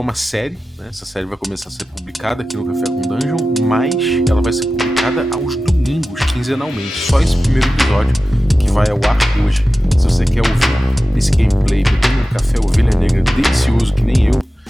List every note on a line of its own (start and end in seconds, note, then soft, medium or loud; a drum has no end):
1.44 7.05 C4 medium
1.44 7.05 F4 medium
1.44 4.24 F5 medium
1.44 closed hi-hat medium
1.62 closed hi-hat soft
1.80 closed hi-hat medium
1.97 closed hi-hat soft
2.15 closed hi-hat medium
2.50 closed hi-hat medium
2.86 closed hi-hat medium
3.03 closed hi-hat soft
3.21 closed hi-hat medium
3.39 closed hi-hat soft
3.56 closed hi-hat medium
3.92 closed hi-hat medium
4.27 7.07 D#5 medium
4.27 kick loud
4.27 closed hi-hat medium
4.44 closed hi-hat soft
4.62 closed hi-hat medium
4.80 clap medium
4.80 closed hi-hat soft
4.97 clap loud
4.97 closed hi-hat medium
5.33 closed hi-hat medium
5.68 kick loud
5.68 closed hi-hat medium
5.86 closed hi-hat soft
6.03 closed hi-hat medium
6.21 kick medium
6.21 clap medium
6.21 closed hi-hat soft
6.39 reverse cymbal medium
7.09 7.43 F1 medium
7.09 kick loud
7.09 closed hi-hat medium
7.09 crash loud
7.09 impact medium
7.20 mid tom medium
7.27 closed hi-hat soft
7.44 7.79 F1 loud
7.44 closed hi-hat medium
7.44 mid tom medium
7.62 clap medium
7.62 closed hi-hat soft
7.62 mid tom medium
7.80 8.14 C2 loud
7.80 clap loud
7.80 closed hi-hat medium
7.90 mid tom medium
8.08 mid tom medium
8.15 8.85 G1 loud
8.15 closed hi-hat medium
8.33 mid tom medium
8.50 kick loud
8.50 closed hi-hat medium
8.50 mid tom medium
8.68 closed hi-hat soft
8.78 mid tom medium
8.86 closed hi-hat medium
8.96 mid tom medium
9.03 9.73 G#1 loud
9.03 clap medium
9.03 closed hi-hat soft
9.21 clap loud
9.21 closed hi-hat medium
9.21 mid tom medium
9.39 mid tom medium
9.56 closed hi-hat medium
9.67 mid tom medium
9.74 9.90 F1 loud
9.74 closed hi-hat soft
9.84 mid tom soft
9.91 10.26 F1 medium
9.91 kick loud
9.91 closed hi-hat medium
10.09 closed hi-hat soft
10.09 mid tom medium
10.27 10.61 F1 loud
10.27 closed hi-hat medium
10.27 mid tom medium
10.44 clap medium
10.44 closed hi-hat soft
10.55 mid tom medium
10.62 10.96 C2 loud
10.62 clap loud
10.62 closed hi-hat medium
10.73 mid tom medium
10.97 11.67 G1 loud
10.97 closed hi-hat medium
10.97 mid tom medium
11.15 mid tom medium
11.33 kick loud
11.33 closed hi-hat medium
11.43 mid tom medium
11.51 closed hi-hat soft
11.61 mid tom medium
11.68 12.20 G1 loud
11.68 closed hi-hat medium
11.86 kick medium
11.86 clap medium
11.86 closed hi-hat soft
11.86 mid tom medium
12.03 clap loud
12.03 closed hi-hat medium
12.03 mid tom soft
12.31 mid tom medium
12.39 12.73 F1 loud
12.39 closed hi-hat medium
12.49 mid tom soft
12.56 closed hi-hat soft
12.62 closed hi-hat soft
12.68 closed hi-hat soft
12.74 13.08 F1 medium
12.74 kick loud
12.74 closed hi-hat medium
12.84 mid tom medium
12.92 closed hi-hat soft
13.09 13.43 F1 loud
13.09 closed hi-hat medium
13.09 mid tom medium
13.27 clap medium
13.27 closed hi-hat soft
13.27 mid tom soft
13.45 13.79 C2 medium
13.45 clap loud
13.45 closed hi-hat medium
13.55 mid tom medium
13.73 mid tom medium
13.80 14.41 G1 loud
13.80 closed hi-hat medium
13.97 mid tom medium
14.15 kick loud
14.15 closed hi-hat medium
14.15 mid tom soft
14.33 closed hi-hat soft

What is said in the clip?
uma série, né? essa série vai começar a ser publicada aqui no Café com Dungeon, mas ela vai ser publicada aos domingos, quinzenalmente. Só esse primeiro episódio que vai ao ar hoje. Se você quer ouvir esse gameplay bebendo um café ovelha negra delicioso que nem eu,